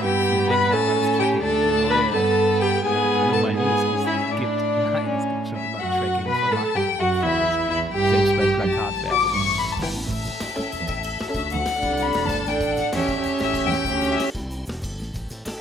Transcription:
X:1
M:6/8
L:1/16
Q:3/8=84
K:D
V:1 name="Violin"
g4 b2 a4 g2 | a4 b2 a4 g2 | ^g4 a2 g4 e2 | d6 z4 e2 |
f4 b2 a2 g2 f2 | e4 e2 g4 g2 | a4 d'2 c'2 b a g2 | e8- e2 e2 |
f4 b2 a2 g2 f2 | e4 e2 g4 e2 |]
V:2 name="Viola"
G4 B2 A4 G2 | A4 B2 A4 G2 | ^G4 A2 G4 E2 | D6 z6 |
F4 B2 A2 G2 F2 | E4 E2 G4 G2 | z4 F2 z4 E2 | z4 C2 z4 C2 |
z2 D6 D4 | C2 C6 C4 |]
V:3 name="Violin"
B,6 C6 | D6 B,6 | B,6 B,3 C3 | D6 C4 z2 |
F4 B2 A2 G2 F2 | E4 E2 G4 G2 | z4 d2 z4 B2 | z4 A2 z4 A2 |
z2 A6 A4 | G2 G6 G4 |]
V:4 name="Cello" clef=bass
G,,6 A,,6 | D,,6 G,,6 | ^G,,12 | A,,8- A,,2 z2 |
F,,4 B,,2 A,,2 G,,2 F,,2 | E,,4 E,,2 G,,4 G,,2 | F,,6 G,,6 | A,,6 E,,6 |
D,,6 D,,6 | E,,6 E,,6 |]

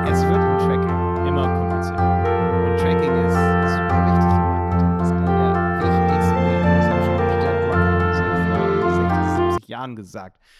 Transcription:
X:1
M:7/8
L:1/16
Q:1/4=110
K:Fmix
V:1 name="Clarinet"
G6 F6 z2 | z2 B2 B6 A4 | F6 z4 G2 A2 | B4 c2 d2 c2 B4 |
A6 G2 F2 E2 F2 |]
V:2 name="Hammered dulcimer"
G2 A4 A2 F2 G2 F2 | G2 A4 A2 F2 G2 F2 | G2 A4 A2 F2 G2 F2 | G2 A4 A2 F2 G2 F2 |
F2 A4 A2 F2 G2 F2 |]
V:3 name="String section"
z12 z2 | z12 z2 | z12 z2 | [D,B,a]12- [D,B,a]2 |
[E,A,F]12- [E,A,F]2 |]
V:4 name="Double bass" clef=bass
F,,2 z F,, F,, z F,,2 F,,6 | F,,2 z F,, F,, z F,,2 F,,6 | F,,2 z F,, F,, z F,,2 F,,6 | F,,2 z F,, F,, z F,,2 F,,6 |
F,,2 z F,, F,, z F,,2 F,,6 |]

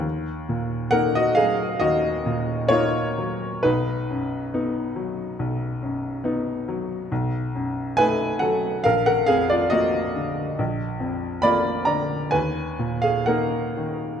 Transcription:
X:1
M:4/4
L:1/16
Q:1/4=68
K:Ebm
V:1 name="Upright piano"
z4 [Bg] [Ge] [Af]2 [Ge]4 [Fd]4 | [^D=B]12- [DB]2 z2 | z4 [=Ba]2 [=A^f]2 [_B=f] [Bg] [_Af] [F=d] [Ge]4 | z4 [=dc']2 [db]2 [ca]3 [Af] [Bg]4 |]
V:2 name="Upright piano" clef=bass
E,,2 B,,2 [B,E]2 G,2 E,,2 B,,2 [B,E]2 G,2 | =B,,,2 ^F,,2 [=B,^D]2 ^F,2 B,,,2 F,,2 [B,D]2 F,2 | =B,,,2 ^F,,2 [=A,^D]2 ^F,2 _B,,,2 =F,,2 [B,F]2 =D,2 | B,,,2 F,,2 [B,F]2 =D,2 E,,2 B,,2 [B,E]2 E,2 |]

